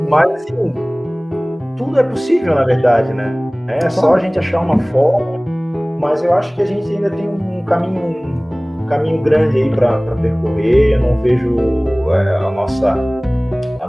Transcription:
Already playing: nylon-string guitar E3 E4 F#4 G#4
0.21 nylon-string guitar E4 F#4 G#4
0.49 nylon-string guitar B2
0.76 nylon-string guitar E4 F#4 G#4
1.05 nylon-string guitar E3
1.31 nylon-string guitar E4 F#4 G#4
1.60 nylon-string guitar C3
1.86 nylon-string guitar C4 E4 G4
2.15 nylon-string guitar C4 E4 G4
2.41 nylon-string guitar G2
2.69 nylon-string guitar C4 E4 G4
2.98 nylon-string guitar C3
3.24 nylon-string guitar C4 E4 G4
3.53 nylon-string guitar B2
3.80 nylon-string guitar B3 D#4 F#4
4.08 nylon-string guitar B3 D#4 F#4
4.35 nylon-string guitar F#2
4.62 nylon-string guitar B3 D#4 F#4
4.90 nylon-string guitar B2
5.18 nylon-string guitar B3 D#4 F#4
5.46 nylon-string guitar E3
5.73 nylon-string guitar B3 E4 G#4
6.02 nylon-string guitar B3 E4 G#4
6.29 nylon-string guitar B2
6.57 nylon-string guitar B3 E4 G#4
6.85 nylon-string guitar E3
7.11 nylon-string guitar B3 E4 G#4
7.40 nylon-string guitar A2
7.67 nylon-string guitar C4 E4 A4
7.95 nylon-string guitar C4 E4 A4
8.23 nylon-string guitar E2
8.51 nylon-string guitar C4 E4 A4
8.79 nylon-string guitar A2
9.06 nylon-string guitar C4 E4 A4
9.34 upright bass A1, nylon-string guitar A3
9.62 nylon-string guitar E4 A4 C5
9.90 nylon-string guitar E4 A4 C5
10.17 upright bass E2, nylon-string guitar E3
10.46 nylon-string guitar E4 A4 C5
10.73 upright bass B1, nylon-string guitar A3
11.01 nylon-string guitar E4 A4 C5
11.29 upright bass C2, nylon-string guitar C4
11.57 nylon-string guitar G4 C5 E5
11.85 nylon-string guitar G4 C5 E5
12.12 upright bass G2, nylon-string guitar G3
12.40 nylon-string guitar G4 C5 E5
12.68 upright bass C2, nylon-string guitar C4
12.95 nylon-string guitar G4 C5 E5
13.23 upright bass B1, nylon-string guitar B3
13.51 nylon-string guitar F#4 B4 D#5

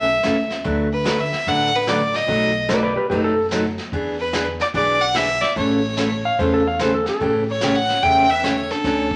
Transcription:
Already playing: upright bass B1, fiddle E5
0.23 upright bass C#2, steel-string acoustic guitar C#3 E3 A3 C#4 A4, snare, hi-hat pedal
0.50 snare
0.64 upright bass D2, steel-string acoustic guitar D3 F#3 A3 D4 F#4 B4, brush sweep, kick
0.93 fiddle B4
1.04 steel-string acoustic guitar D3 F#3 A3 D4 F#4 B4, snare, hi-hat pedal
1.20 fiddle E5
1.32 snare
1.46 upright bass A1, steel-string acoustic guitar D3 F#3 A3 D4 F#4 B4, fiddle F#5, brush sweep, kick
1.76 fiddle B4
1.87 steel-string acoustic guitar D3 F#3 A3 D4 F#4 B4, fiddle D5, snare, hi-hat pedal
2.14 fiddle D#5, snare
2.27 upright bass B1, steel-string acoustic guitar B2 F#3 A3 D#4 F#4, brush sweep, kick
2.69 steel-string acoustic guitar B2 F#3 A3 D#4 F#4, electric slide guitar B4 D5, snare, hi-hat pedal
2.83 electric slide guitar B4 D5
2.96 electric slide guitar G4 B4
3.10 upright bass F#1, steel-string acoustic guitar B2 F#3 A3 D#4 F#4, electric slide guitar G4 B4, brush sweep, kick
3.24 electric slide guitar A4
3.51 steel-string acoustic guitar B2 F#3 A3 D#4 F#4, snare, hi-hat pedal
3.78 snare
3.92 upright bass E2, steel-string acoustic guitar E3 B3 D4 G#4, brush sweep, kick
4.20 fiddle B4
4.33 steel-string acoustic guitar E3 B3 D4 G#4, snare, hi-hat pedal
4.60 fiddle D5, snare
4.74 upright bass B1, steel-string acoustic guitar E3 B3 D4 G#4, fiddle D5, brush sweep, kick
5.02 fiddle F#5
5.14 steel-string acoustic guitar E3 B3 D4 G#4, fiddle E5, snare, hi-hat pedal
5.41 fiddle D5, snare
5.56 upright bass A1, steel-string acoustic guitar C#3 E3 A3 C#4 A4, fiddle C#5, brush sweep, kick
5.97 steel-string acoustic guitar C#3 E3 A3 C#4 A4, snare, hi-hat pedal
6.25 electric slide guitar F5
6.38 upright bass E2, steel-string acoustic guitar C#3 E3 A3 C#4 A4, electric slide guitar C5, brush sweep, kick
6.54 electric slide guitar A4
6.67 electric slide guitar F5
6.79 steel-string acoustic guitar C#3 E3 A3 C#4 A4, electric slide guitar C5, snare, hi-hat pedal
6.94 electric slide guitar A4
7.06 electric slide guitar A4, snare
7.20 upright bass A1, steel-string acoustic guitar C#3 E3 A3 C#4 G4, brush sweep, kick
7.49 clarinet A4, fiddle C#5
7.61 steel-string acoustic guitar C#3 E3 A3 C#4 G4, snare, hi-hat pedal
7.75 clarinet C#5, fiddle F#5
7.89 snare
8.02 upright bass E2, steel-string acoustic guitar C#3 E3 A3 C#4 G4, clarinet E5, fiddle G5, brush sweep, kick
8.30 clarinet B4, fiddle E5
8.43 steel-string acoustic guitar C#3 E3 A3 C#4 G4, clarinet A4, fiddle C#5, snare, hi-hat pedal
8.70 clarinet D4, fiddle A4, snare
8.84 upright bass D2, steel-string acoustic guitar D3 F#3 A3 C#4 F#4, brush sweep, kick, snare
9.11 kick

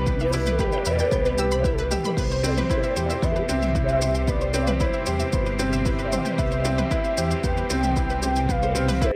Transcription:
Already playing: detuned saw bass C2, string section B2 E3 G3 G4, upright piano B3 E4 G4 B4, soft synth lead B4
0.07 upright piano B3, synth arpeggio sound B4, kick, shaker
0.20 synth arpeggio sound E5, shaker
0.33 upright piano E4, synth arpeggio sound B4, shaker
0.46 synth arpeggio sound B4, mid tom, shaker
0.59 upright piano G4, synth arpeggio sound B4, kick, shaker
0.72 synth arpeggio sound G5, shaker
0.85 detuned saw bass E2, upright piano B4, synth arpeggio sound E5, shaker
0.99 synth arpeggio sound G5, shaker
1.12 detuned saw bass C2, upright piano B3, synth arpeggio sound G6, kick, shaker
1.25 synth arpeggio sound B4, shaker
1.38 upright piano G4, synth arpeggio sound E6, shaker
1.51 soft synth lead C5, synth arpeggio sound B5, shaker
1.63 upright piano E4, soft synth lead B4, synth arpeggio sound E5, kick, shaker
1.73 soft synth lead A4
1.78 synth arpeggio sound B4, soft synth lead B4, shaker
1.91 upright piano G4, synth arpeggio sound E6, mid tom, shaker
2.04 synth arpeggio sound B5, mid tom, shaker
2.17 detuned saw bass C2, string section C3 G3 G4 C5, upright piano B3, synth arpeggio sound B4, soft synth lead C5, kick, crash, shaker
2.31 synth arpeggio sound C5, shaker
2.43 upright piano C4, synth arpeggio sound B4, shaker
2.57 synth arpeggio sound B4, mid tom, shaker
2.70 upright piano E4, synth arpeggio sound B4, kick, shaker
2.83 synth arpeggio sound E5, shaker
2.96 detuned saw bass E2, upright piano G4, synth arpeggio sound C5, shaker
3.10 synth arpeggio sound E5, shaker
3.22 detuned saw bass E2, upright piano B3, soft synth lead E5, synth arpeggio sound C6, kick, shaker
3.36 synth arpeggio sound B4, shaker
3.49 detuned saw bass C2, upright piano C4, synth arpeggio sound B4, shaker
3.62 synth arpeggio sound E5, mid tom, shaker
3.75 upright piano E4, synth arpeggio sound B4, kick, shaker
3.89 synth arpeggio sound B4, shaker
4.02 upright piano C4, synth arpeggio sound C5, shaker
4.15 synth arpeggio sound G5, shaker
4.28 upright piano B3, synth arpeggio sound B4, soft synth lead D5, kick, shaker
4.41 synth arpeggio sound C5, shaker
4.54 upright piano C4, synth arpeggio sound B4, shaker
4.67 synth arpeggio sound B4, mid tom, shaker
4.80 upright piano E4, synth arpeggio sound B4, soft synth lead C5, kick, shaker
4.93 synth arpeggio sound E5, shaker
5.06 detuned saw bass E2, upright piano G4, synth arpeggio sound C5, shaker
5.20 synth arpeggio sound E5, shaker
5.33 detuned saw bass G1, upright piano B3, synth arpeggio sound C6, kick, shaker
5.46 synth arpeggio sound B4, shaker
5.59 upright piano C4, synth arpeggio sound B4, shaker
5.73 synth arpeggio sound E5, shaker
5.86 upright piano E4, synth arpeggio sound B4, kick, shaker
5.99 synth arpeggio sound B4, shaker
6.12 upright piano C4, synth arpeggio sound C5, mid tom, shaker
6.25 synth arpeggio sound G5, mid tom, shaker
6.38 detuned saw bass C2, upright piano B3, synth arpeggio sound B4, soft synth lead E5, kick, shaker
6.51 synth arpeggio sound C5, shaker
6.65 upright piano C4, synth arpeggio sound B4, shaker
6.78 synth arpeggio sound B4, mid tom, shaker
6.91 upright piano E4, synth arpeggio sound B4, kick, shaker
7.04 synth arpeggio sound E5, shaker
7.17 detuned saw bass E2, upright piano G4, synth arpeggio sound C5, shaker
7.31 synth arpeggio sound E5, shaker
7.44 detuned saw bass E2, upright piano B3, soft synth lead G5, synth arpeggio sound C6, kick, shaker
7.57 synth arpeggio sound B4, shaker
7.70 detuned saw bass C2, upright piano C4, synth arpeggio sound B4, shaker
7.83 synth arpeggio sound E5, mid tom, shaker
7.96 upright piano E4, synth arpeggio sound B4, kick, shaker
8.10 synth arpeggio sound B4, shaker
8.22 upright piano C4, synth arpeggio sound C5, shaker
8.36 synth arpeggio sound G5, shaker
8.49 upright piano B3, synth arpeggio sound B4, soft synth lead F5, kick, shaker
8.63 synth arpeggio sound C5, shaker
8.75 upright piano C4, synth arpeggio sound B4, shaker
8.88 synth arpeggio sound B4, mid tom, shaker
9.01 upright piano E4, synth arpeggio sound B4, soft synth lead E5, kick, shaker

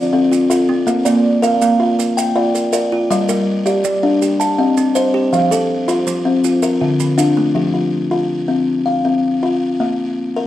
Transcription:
Already playing: kalimba F4 D5
0.12 kalimba C4 A4
0.31 kalimba F4, maracas
0.50 kalimba F4 A4, maracas
0.69 kalimba C4
0.87 kalimba A#3 A#4, maracas
1.05 kalimba A#3 D5, maracas
1.43 kalimba A#4 F5, maracas
1.62 kalimba A#3 F5, maracas
1.80 kalimba F4
1.99 kalimba A#4, maracas
2.17 kalimba G5, maracas
2.36 kalimba F4 D5
2.55 kalimba A#4, maracas
2.73 kalimba A#4 D5, maracas
2.92 kalimba F4
3.11 kalimba G3 D#5, maracas
3.29 kalimba G3 A#4, maracas
3.66 kalimba G4 D5, maracas
3.84 kalimba G3 D5, maracas
4.03 kalimba D4
4.22 kalimba G4, maracas
4.40 kalimba A5, maracas
4.58 kalimba C4 D#5
4.77 kalimba C4, maracas
4.95 kalimba C5 D#5, maracas
5.14 kalimba G4
5.33 kalimba F3 F5, maracas
5.51 kalimba F3 A4, maracas
5.88 kalimba F4 C5, maracas
6.07 kalimba F3 C5, maracas
6.25 kalimba C4
6.44 kalimba F4, maracas
6.63 kalimba A#4, maracas
6.81 kalimba D3 F4
7.00 kalimba D3, maracas
7.18 kalimba D4 F4, maracas
7.37 kalimba A3
7.55 kalimba F3 G4
7.74 kalimba F4
8.11 kalimba F4
8.48 kalimba C4
8.86 kalimba F5
9.05 kalimba C4
9.43 kalimba F4
9.80 kalimba A#3
10.36 kalimba A#4

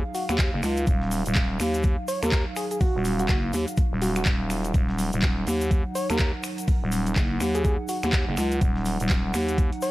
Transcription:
Already playing: analog synth pad F#3 D#4 F5, downlifter
0.15 soft synth lead F#4, closed hi-hat, open hi-hat, shaker
0.29 fm bass D#2, soft synth lead F#4, finger snap, closed hi-hat, shaker
0.38 kick, snare, clap, closed hi-hat, shaker
0.53 fm bass F#1
0.63 fm bass C#2, finger snap, closed hi-hat, open hi-hat, shaker
0.77 closed hi-hat, shaker
0.87 fm bass D#1, kick, closed hi-hat, shaker
1.02 snare
1.11 closed hi-hat, open hi-hat, shaker
1.26 fm bass D#1, closed hi-hat, shaker
1.35 kick, snare, clap, closed hi-hat, shaker
1.60 fm bass D#2, finger snap, closed hi-hat, open hi-hat, shaker
1.74 snare, closed hi-hat, shaker
1.83 kick, closed hi-hat, shaker
2.08 soft synth lead C#5, closed hi-hat, open hi-hat, shaker
2.23 fm bass D#2, soft synth lead A#4, finger snap, closed hi-hat, shaker
2.32 kick, snare, clap, closed hi-hat, shaker
2.56 soft synth lead G#4, finger snap, closed hi-hat, open hi-hat, shaker
2.71 soft synth lead G#4, closed hi-hat, shaker
2.81 soft synth lead F#4, kick, closed hi-hat, open hi-hat, shaker
2.95 fm bass D#1
3.05 closed hi-hat, open hi-hat, shaker
3.19 soft synth lead F#4, closed hi-hat, shaker
3.28 fm bass F#1, soft synth lead F#4, kick, snare, clap, closed hi-hat, shaker
3.53 fm bass D#2, closed hi-hat, open hi-hat, shaker
3.68 closed hi-hat, shaker
3.77 kick, closed hi-hat, shaker
3.92 fm bass D#1
4.02 soft synth lead F#4, closed hi-hat, open hi-hat, shaker
4.16 soft synth lead F#4, finger snap, closed hi-hat, shaker
4.25 fm bass D#1, kick, snare, clap, closed hi-hat, shaker
4.50 finger snap, closed hi-hat, open hi-hat, shaker
4.64 closed hi-hat, shaker
4.74 fm bass D#1, analog synth pad F#5, kick, closed hi-hat, shaker
4.89 snare
4.98 closed hi-hat, open hi-hat, shaker
5.13 fm bass D#1, closed hi-hat, shaker
5.22 kick, snare, clap, closed hi-hat, shaker
5.47 fm bass D#2, closed hi-hat, open hi-hat, shaker
5.61 snare, closed hi-hat, shaker
5.71 kick, closed hi-hat, shaker
5.95 soft synth lead C#5, closed hi-hat, open hi-hat, shaker
6.10 fm bass D#2, soft synth lead A#4, finger snap, closed hi-hat, shaker
6.19 kick, snare, clap, closed hi-hat, shaker
6.43 finger snap, closed hi-hat, open hi-hat, shaker
6.58 closed hi-hat, shaker
6.68 kick, closed hi-hat, open hi-hat, shaker
6.82 fm bass D#1
6.92 closed hi-hat, open hi-hat, shaker
7.06 closed hi-hat, shaker
7.16 fm bass F#1, kick, snare, clap, closed hi-hat, shaker
7.40 fm bass D#2, finger snap, closed hi-hat, open hi-hat, shaker
7.55 soft synth lead G#4, closed hi-hat, shaker
7.64 soft synth lead G#4, kick, closed hi-hat, shaker
7.88 soft synth lead F#4, closed hi-hat, open hi-hat, shaker
8.03 fm bass D#2, soft synth lead F#4, finger snap, closed hi-hat, shaker
8.13 kick, snare, clap, closed hi-hat, shaker
8.28 fm bass F#1
8.37 fm bass C#2, finger snap, closed hi-hat, open hi-hat, shaker
8.52 closed hi-hat, shaker
8.61 fm bass D#1, kick, closed hi-hat, shaker
8.76 snare
8.85 closed hi-hat, open hi-hat, shaker
9.00 fm bass D#1, closed hi-hat, shaker
9.09 kick, snare, clap, closed hi-hat, shaker
9.34 fm bass D#2, finger snap, closed hi-hat, open hi-hat, shaker
9.48 snare, closed hi-hat, shaker
9.58 kick, closed hi-hat, shaker
9.72 closed hi-hat
9.81 soft synth lead C#5, snare, open hi-hat, shaker

